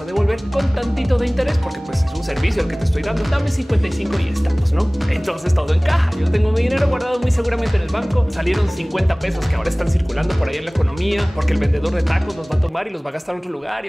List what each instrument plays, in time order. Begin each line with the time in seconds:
Already playing: ambient pad D#3 C4 G4 A#4 C5 D#6
0.08 closed hi-hat, shaker
0.16 wobble bass C2, synth pluck D5 F5, kick, closed hi-hat, shaker
0.30 ambient pad G5, high woodblock
0.38 wobble bass C2, open hi-hat, shaker
0.52 synth pluck D#5 G5, cross-stick, closed hi-hat, shaker
0.60 kick, clap, shaker
0.74 cross-stick
0.83 wobble bass C2, tine electric piano G3 C4 D4 D#4 A#4, open hi-hat, high woodblock, shaker
0.97 tine electric piano G3 C4 D4 D#4 A#4, synth pluck D5 F5, shaker
1.05 kick, closed hi-hat, shaker
1.19 tine electric piano G3 C4 D4 D#4 A#4, closed hi-hat
1.27 open hi-hat, shaker
1.41 tine electric piano G3 C4 D4 D#4 A#4, closed hi-hat, shaker
1.49 kick, clap, shaker
1.62 synth pluck G5 A#5, cross-stick, closed hi-hat
1.71 open hi-hat, shaker
1.85 shaker
1.93 wobble bass A1, ambient pad C4 E4 G4 B4, synth pluck C5 E5, kick, closed hi-hat, shaker
1.98 ambient pad A4
2.07 high woodblock
2.15 wobble bass A1, open hi-hat, shaker
2.29 synth pluck A4 F#5, cross-stick, closed hi-hat, shaker
2.34 ambient pad E5, kick, clap, shaker
2.51 cross-stick, closed hi-hat
2.59 wobble bass A1, tine electric piano A3 C4 E4 G4 B4, open hi-hat, high woodblock, shaker
2.73 tine electric piano A3 C4 E4 G4 C5, synth pluck C5 E5, shaker
2.81 kick, closed hi-hat, shaker
2.95 closed hi-hat
3.03 tine electric piano A3 C4 E4 G4 D5, cross-stick, open hi-hat, shaker
3.17 tine electric piano A3 C4 E4 G4 D5, clap, closed hi-hat, shaker
3.25 tine electric piano A3 C4 E4 G4 A4, kick, clap, shaker
3.39 wobble bass A2, synth pluck A4 C5, closed hi-hat
3.47 kick, open hi-hat, shaker
3.61 closed hi-hat, shaker
3.69 wobble bass C#2, ambient pad E3 G#4 B4 D#5, tine electric piano G#3 C#4 D#4 E4 B4, synth pluck G#4 B4, kick, closed hi-hat, crash, shaker
3.83 high woodblock
3.92 wobble bass C#2, cross-stick, open hi-hat, shaker
4.05 synth pluck E4 C#5, closed hi-hat, shaker
4.14 kick, clap, closed hi-hat, shaker
4.28 cross-stick
4.36 wobble bass C#2, tine electric piano G#3 C#4 D#4 E4 B4, open hi-hat, high woodblock, shaker
4.49 tine electric piano G#3 C#4 D#4 E4 B4, synth pluck G#4 B4, closed hi-hat, shaker
4.58 kick, closed hi-hat, shaker
4.72 tine electric piano G#3 C#4 D#4 E4 B4
4.80 open hi-hat, shaker
4.94 tine electric piano G#3 C#4 D#4 E4 B4, closed hi-hat, shaker
5.02 kick, clap, closed hi-hat, shaker
5.16 synth pluck F#4 D#5
5.24 ambient pad C#4 F4 F#4 A#4, open hi-hat, shaker
5.38 closed hi-hat, shaker
5.46 wobble bass D#2, synth pluck F#4 D#5, kick, closed hi-hat, shaker
5.60 high woodblock
5.68 wobble bass D#2, cross-stick, open hi-hat, shaker
5.82 synth pluck C#5 F5, closed hi-hat, shaker
5.90 kick, clap, closed hi-hat, shaker
6.04 cross-stick
6.12 wobble bass D#2, tine electric piano F#3 C#4 D#4 F4 A#4, open hi-hat, high woodblock, shaker
6.26 tine electric piano F#3 C#4 D#4 F4, synth pluck F#4 D#5, closed hi-hat, shaker
6.34 kick, closed hi-hat, shaker
6.56 tine electric piano F#3 C#4 D#4 F4 C#5, open hi-hat, shaker
6.70 tine electric piano F#3 C#4 D#4 F4 C#5, closed hi-hat, shaker
6.78 tine electric piano F#3 C#4 D#4 F4 G#4, kick, clap, closed hi-hat, shaker
6.92 synth pluck C5 A5
7.00 ambient pad D#3 G4 D5, open hi-hat, shaker
7.14 closed hi-hat, shaker
7.22 wobble bass C2, synth pluck C5 D#5, kick, closed hi-hat, shaker
7.36 high woodblock
7.44 wobble bass C2, cross-stick, open hi-hat, shaker
7.58 synth pluck D5 F5, closed hi-hat, shaker
7.66 kick, clap, closed hi-hat, shaker
7.80 cross-stick
7.88 wobble bass C2, tine electric piano G3 C4 D4 D#4 A#4, open hi-hat, high woodblock, shaker
8.02 tine electric piano G3 C4 D4 D#4 A#4, synth pluck C5 D#5, closed hi-hat, shaker
8.10 kick, closed hi-hat, shaker
8.25 tine electric piano G3 C4 D4 D#4 A#4
8.33 open hi-hat, shaker
8.46 tine electric piano G3 C4 D4 D#4 A#4, closed hi-hat, shaker
8.54 kick, clap, closed hi-hat, shaker
8.68 synth pluck C5 A5
8.77 open hi-hat, shaker
8.91 closed hi-hat, shaker
8.99 wobble bass A1, ambient pad E3 C4 B4, synth pluck C5 E5, kick, closed hi-hat, shaker
9.13 high woodblock
9.21 wobble bass A1, cross-stick, open hi-hat, shaker
9.35 synth pluck A4 F#5, closed hi-hat, shaker
9.43 kick, clap, closed hi-hat, shaker
9.57 cross-stick
9.65 wobble bass A1, tine electric piano A3 C4 E4 G4 B4, open hi-hat, high woodblock, shaker
9.79 tine electric piano A3 C4 E4 G4 C5, synth pluck C5 E5, closed hi-hat, shaker
9.87 kick, closed hi-hat, shaker
10.09 tine electric piano A3 C4 E4 G4 D5, open hi-hat, shaker
10.23 tine electric piano A3 C4 E4 G4 D5, closed hi-hat, shaker
10.31 tine electric piano A3 C4 E4 G4 A4, kick, clap, closed hi-hat, shaker
10.45 synth pluck A4 C5
10.53 open hi-hat, shaker
10.67 closed hi-hat, shaker
10.75 wobble bass C#2, ambient pad G#4 D#5, synth pluck G#4 B4, kick, closed hi-hat, shaker
10.89 high woodblock
10.97 wobble bass C#2, cross-stick, open hi-hat, shaker
11.11 synth pluck E4 C#5, closed hi-hat, shaker
11.19 kick, clap, closed hi-hat, shaker
11.33 cross-stick
11.41 wobble bass C#2, tine electric piano G#3 C#4 D#4 E4 B4, open hi-hat, high woodblock, shaker
11.55 tine electric piano G#3 C#4 D#4 E4 B4, synth pluck G#4 B4, closed hi-hat, shaker
11.63 kick, closed hi-hat, shaker
11.78 tine electric piano G#3 C#4 D#4 E4 B4
11.86 open hi-hat, shaker
11.99 tine electric piano G#3 C#4 D#4 E4 B4, closed hi-hat, shaker
12.08 kick, clap, closed hi-hat, shaker
12.21 synth pluck F#4 D#5
12.29 ambient pad C#4 F4 F#4 A#4, open hi-hat, shaker
12.44 closed hi-hat, shaker
12.52 wobble bass D#2, synth pluck F#4 D#5, kick, closed hi-hat, shaker